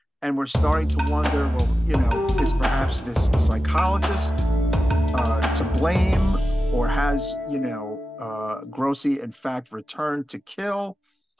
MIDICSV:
0, 0, Header, 1, 6, 480
1, 0, Start_track
1, 0, Tempo, 348837
1, 751, Time_signature, 4, 2, 24, 8
1, 15435, End_track
2, 0, Start_track
2, 0, Title_t, "Analog synth pad"
2, 0, Program_c, 0, 89
2, 4585, Note_on_c, 0, 76, 87
2, 4586, Note_on_c, 0, 62, 80
2, 4586, Note_on_c, 0, 69, 74
2, 8390, Note_off_c, 0, 76, 0
2, 8391, Note_off_c, 0, 62, 0
2, 8391, Note_off_c, 0, 69, 0
2, 8434, Note_on_c, 0, 76, 89
2, 8436, Note_on_c, 0, 62, 77
2, 8437, Note_on_c, 0, 69, 77
2, 13318, Note_off_c, 0, 76, 0
2, 13320, Note_off_c, 0, 62, 0
2, 13320, Note_off_c, 0, 69, 0
2, 15435, End_track
3, 0, Start_track
3, 0, Title_t, "Soft synth lead"
3, 0, Program_c, 1, 80
3, 2912, Note_on_c, 1, 67, 97
3, 3392, Note_off_c, 1, 67, 0
3, 15435, End_track
4, 0, Start_track
4, 0, Title_t, "Synth drone"
4, 0, Program_c, 2, 95
4, 4591, Note_on_c, 2, 62, 94
4, 8442, Note_off_c, 2, 62, 0
4, 15435, End_track
5, 0, Start_track
5, 0, Title_t, "808-style bass"
5, 0, Program_c, 3, 38
5, 754, Note_on_c, 3, 38, 95
5, 2176, Note_off_c, 3, 38, 0
5, 2194, Note_on_c, 3, 33, 95
5, 2896, Note_off_c, 3, 33, 0
5, 3149, Note_on_c, 3, 29, 93
5, 3853, Note_off_c, 3, 29, 0
5, 4352, Note_on_c, 3, 33, 93
5, 4575, Note_off_c, 3, 33, 0
5, 4592, Note_on_c, 3, 38, 97
5, 6015, Note_off_c, 3, 38, 0
5, 6036, Note_on_c, 3, 33, 98
5, 6737, Note_off_c, 3, 33, 0
5, 6755, Note_on_c, 3, 38, 96
5, 8176, Note_off_c, 3, 38, 0
5, 8193, Note_on_c, 3, 38, 96
5, 8415, Note_off_c, 3, 38, 0
5, 8434, Note_on_c, 3, 26, 97
5, 9818, Note_off_c, 3, 26, 0
5, 15435, End_track
6, 0, Start_track
6, 0, Title_t, "Drums"
6, 751, Note_on_c, 9, 42, 80
6, 753, Note_on_c, 9, 36, 118
6, 888, Note_off_c, 9, 42, 0
6, 891, Note_off_c, 9, 36, 0
6, 995, Note_on_c, 9, 42, 36
6, 1133, Note_off_c, 9, 42, 0
6, 1233, Note_on_c, 9, 42, 70
6, 1366, Note_on_c, 9, 77, 86
6, 1370, Note_off_c, 9, 42, 0
6, 1473, Note_on_c, 9, 42, 38
6, 1504, Note_off_c, 9, 77, 0
6, 1610, Note_off_c, 9, 42, 0
6, 1714, Note_on_c, 9, 39, 115
6, 1714, Note_on_c, 9, 42, 83
6, 1852, Note_off_c, 9, 39, 0
6, 1852, Note_off_c, 9, 42, 0
6, 2191, Note_on_c, 9, 42, 71
6, 2329, Note_off_c, 9, 42, 0
6, 2669, Note_on_c, 9, 42, 83
6, 2669, Note_on_c, 9, 77, 38
6, 2672, Note_on_c, 9, 36, 124
6, 2806, Note_off_c, 9, 42, 0
6, 2806, Note_off_c, 9, 77, 0
6, 2809, Note_off_c, 9, 36, 0
6, 2906, Note_on_c, 9, 42, 37
6, 2906, Note_on_c, 9, 77, 60
6, 3044, Note_off_c, 9, 42, 0
6, 3044, Note_off_c, 9, 77, 0
6, 3147, Note_on_c, 9, 42, 70
6, 3278, Note_on_c, 9, 77, 83
6, 3284, Note_off_c, 9, 42, 0
6, 3387, Note_on_c, 9, 42, 41
6, 3416, Note_off_c, 9, 77, 0
6, 3524, Note_off_c, 9, 42, 0
6, 3627, Note_on_c, 9, 39, 120
6, 3764, Note_off_c, 9, 39, 0
6, 3872, Note_on_c, 9, 36, 62
6, 4009, Note_off_c, 9, 36, 0
6, 4104, Note_on_c, 9, 42, 73
6, 4242, Note_off_c, 9, 42, 0
6, 4351, Note_on_c, 9, 36, 112
6, 4489, Note_off_c, 9, 36, 0
6, 4584, Note_on_c, 9, 42, 80
6, 4591, Note_on_c, 9, 36, 127
6, 4722, Note_off_c, 9, 42, 0
6, 4729, Note_off_c, 9, 36, 0
6, 4829, Note_on_c, 9, 42, 36
6, 4966, Note_off_c, 9, 42, 0
6, 5068, Note_on_c, 9, 42, 69
6, 5201, Note_on_c, 9, 77, 77
6, 5205, Note_off_c, 9, 42, 0
6, 5307, Note_on_c, 9, 42, 39
6, 5338, Note_off_c, 9, 77, 0
6, 5444, Note_off_c, 9, 42, 0
6, 5548, Note_on_c, 9, 39, 124
6, 5548, Note_on_c, 9, 42, 86
6, 5686, Note_off_c, 9, 39, 0
6, 5686, Note_off_c, 9, 42, 0
6, 6030, Note_on_c, 9, 42, 71
6, 6168, Note_off_c, 9, 42, 0
6, 6509, Note_on_c, 9, 42, 77
6, 6509, Note_on_c, 9, 77, 35
6, 6512, Note_on_c, 9, 36, 120
6, 6647, Note_off_c, 9, 42, 0
6, 6647, Note_off_c, 9, 77, 0
6, 6650, Note_off_c, 9, 36, 0
6, 6749, Note_on_c, 9, 42, 36
6, 6749, Note_on_c, 9, 77, 60
6, 6887, Note_off_c, 9, 42, 0
6, 6887, Note_off_c, 9, 77, 0
6, 6992, Note_on_c, 9, 42, 67
6, 7124, Note_on_c, 9, 77, 79
6, 7130, Note_off_c, 9, 42, 0
6, 7229, Note_on_c, 9, 42, 38
6, 7262, Note_off_c, 9, 77, 0
6, 7367, Note_off_c, 9, 42, 0
6, 7470, Note_on_c, 9, 39, 124
6, 7470, Note_on_c, 9, 42, 77
6, 7608, Note_off_c, 9, 39, 0
6, 7608, Note_off_c, 9, 42, 0
6, 7711, Note_on_c, 9, 36, 64
6, 7849, Note_off_c, 9, 36, 0
6, 7951, Note_on_c, 9, 42, 68
6, 8088, Note_off_c, 9, 42, 0
6, 8192, Note_on_c, 9, 36, 110
6, 8329, Note_off_c, 9, 36, 0
6, 8429, Note_on_c, 9, 49, 91
6, 8432, Note_on_c, 9, 36, 118
6, 8567, Note_off_c, 9, 49, 0
6, 8570, Note_off_c, 9, 36, 0
6, 15435, End_track
0, 0, End_of_file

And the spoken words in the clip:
and we're starting to wonder well you know is perhaps this psychologist uh, to blame or has you know uh, grossi in fact returned to kill